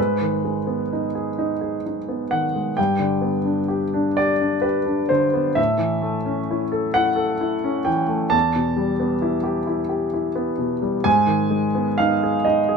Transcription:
grand piano
Already playing: G#2 B4
0.21 D#3
0.45 G#3
0.67 B3
0.93 D#4
1.15 G#4
1.38 D#4
1.61 G#4
1.86 D#4
2.09 B3
2.31 D#3 F#5
2.55 G#3
2.77 G2 G5
2.99 D3
3.22 B3
3.45 D4
3.68 G4
3.94 D4
4.17 G4 D5
4.41 D4
4.62 G4 B4
4.86 D4
5.09 D3 C5
5.34 B3
5.55 A2 E5
5.78 E3
6.02 A3
6.26 C#4
6.51 E4
6.72 A4
6.94 E4 F#5
7.16 A4
7.41 E4
7.64 C#4
7.85 E3 G5
8.08 A3
8.30 E2 A5
8.56 B2
8.77 G3
9.00 B3
9.22 E4
9.44 G4
9.67 E4
9.89 G4
10.14 E4
10.36 B3
10.59 B2
10.82 G3
11.04 G#2 G#5
11.27 D#3
11.50 G#3
11.75 B3
11.98 D#4 F5
12.23 G#4
12.45 D#4 D#5
12.69 G#4

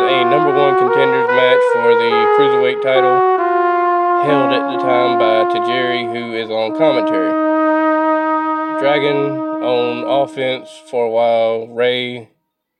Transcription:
flugelhorn
0.08 F4
0.48 F#4
0.88 A#4
1.28 B4
1.69 A#4
2.11 G#4
2.96 F#4
3.39 F4
4.28 C#4
4.73 F4
6.69 D#4

